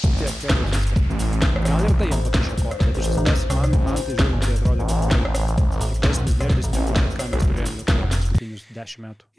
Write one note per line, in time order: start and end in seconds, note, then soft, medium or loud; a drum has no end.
0.04 0.25 A1 loud
0.04 kick loud
0.04 closed hi-hat medium
0.04 downlifter medium
0.04 shaker soft
0.18 shaker soft
0.27 open hi-hat loud
0.27 shaker medium
0.41 closed hi-hat medium
0.41 shaker soft
0.49 0.61 A1 loud
0.49 kick loud
0.49 snare loud
0.49 closed hi-hat medium
0.49 shaker soft
0.64 1.08 G1 loud
0.73 snare medium
0.73 open hi-hat loud
0.73 shaker medium
0.87 closed hi-hat medium
0.87 shaker soft
0.96 kick loud
0.96 shaker soft
1.10 1.18 A1 loud
1.10 shaker soft
1.19 1.41 A1 loud
1.19 open hi-hat loud
1.19 shaker medium
1.33 7.42 C5 loud
1.33 closed hi-hat medium
1.33 shaker soft
1.42 1.87 A1 loud
1.42 kick loud
1.42 snare loud
1.42 closed hi-hat medium
1.42 shaker soft
1.56 cross-stick medium
1.65 cross-stick medium
1.65 open hi-hat loud
1.65 shaker medium
1.79 closed hi-hat medium
1.79 shaker soft
1.88 2.10 A1 medium
1.88 kick loud
1.88 closed hi-hat medium
1.88 shaker soft
2.03 shaker soft
2.11 2.33 A1 loud
2.11 open hi-hat loud
2.11 shaker medium
2.25 closed hi-hat medium
2.25 shaker soft
2.34 2.46 A1 loud
2.34 kick loud
2.34 snare loud
2.34 closed hi-hat medium
2.34 shaker soft
2.49 shaker soft
2.58 kick medium
2.58 open hi-hat loud
2.58 shaker medium
2.71 cross-stick medium
2.71 closed hi-hat medium
2.71 shaker soft
2.80 kick loud
2.80 snare medium
2.80 shaker soft
2.94 3.02 A1 loud
2.94 open hi-hat medium
2.94 shaker soft
3.04 3.15 A1 loud
3.04 open hi-hat loud
3.04 shaker medium
3.17 3.48 A1 loud
3.17 closed hi-hat medium
3.17 shaker soft
3.26 kick loud
3.26 snare loud
3.26 closed hi-hat medium
3.26 shaker soft
3.41 shaker soft
3.50 3.72 C2 loud
3.50 cross-stick medium
3.50 open hi-hat loud
3.50 shaker medium
3.64 cross-stick medium
3.64 closed hi-hat medium
3.64 shaker soft
3.73 3.95 A1 loud
3.73 kick loud
3.73 closed hi-hat medium
3.73 shaker soft
3.87 shaker soft
3.96 open hi-hat loud
3.96 shaker medium
4.10 closed hi-hat medium
4.10 shaker soft
4.19 4.31 A1 loud
4.19 kick loud
4.19 snare loud
4.19 closed hi-hat medium
4.19 shaker soft
4.33 4.77 G1 loud
4.42 snare medium
4.42 open hi-hat loud
4.42 shaker medium
4.56 closed hi-hat medium
4.56 shaker soft
4.65 kick loud
4.65 shaker soft
4.79 4.87 A1 loud
4.79 shaker soft
4.88 5.10 A1 loud
4.88 open hi-hat loud
4.88 shaker medium
5.02 closed hi-hat medium
5.02 shaker soft
5.11 5.56 A1 loud
5.11 kick loud
5.11 snare loud
5.11 closed hi-hat medium
5.11 shaker soft
5.25 cross-stick medium
5.35 cross-stick medium
5.35 open hi-hat loud
5.35 shaker medium
5.48 closed hi-hat medium
5.48 shaker soft
5.58 5.79 A1 loud
5.58 kick loud
5.58 closed hi-hat medium
5.58 shaker soft
5.72 shaker soft
5.81 6.02 A1 loud
5.81 open hi-hat loud
5.81 shaker medium
5.94 closed hi-hat soft
5.94 shaker soft
6.03 6.15 A1 loud
6.03 kick loud
6.03 snare loud
6.03 closed hi-hat medium
6.03 shaker soft
6.17 6.38 B1 loud
6.17 shaker soft
6.27 kick medium
6.27 open hi-hat loud
6.27 shaker medium
6.41 6.61 B1 loud
6.41 cross-stick medium
6.41 closed hi-hat medium
6.41 shaker soft
6.50 kick loud
6.50 snare medium
6.50 shaker soft
6.64 6.72 A1 loud
6.64 open hi-hat medium
6.64 shaker soft
6.73 7.08 A1 loud
6.73 open hi-hat loud
6.73 shaker medium
6.87 closed hi-hat medium
6.87 shaker soft
6.96 kick loud
6.96 snare loud
6.96 closed hi-hat medium
6.96 shaker soft
7.10 shaker soft
7.19 cross-stick medium
7.19 open hi-hat loud
7.19 shaker medium
7.33 7.41 B1 loud
7.33 cross-stick medium
7.33 closed hi-hat medium
7.33 shaker soft
7.42 7.64 G1 loud
7.42 kick loud
7.42 closed hi-hat medium
7.42 shaker soft
7.57 shaker soft
7.65 open hi-hat loud
7.65 shaker medium
7.79 closed hi-hat soft
7.79 shaker soft
7.88 8.00 G1 loud
7.88 kick loud
7.88 snare loud
7.88 closed hi-hat medium
7.88 shaker soft
8.02 8.38 F1 medium
8.11 snare medium
8.11 open hi-hat loud
8.11 shaker medium
8.25 closed hi-hat medium
8.25 shaker soft
8.35 kick loud
8.35 shaker soft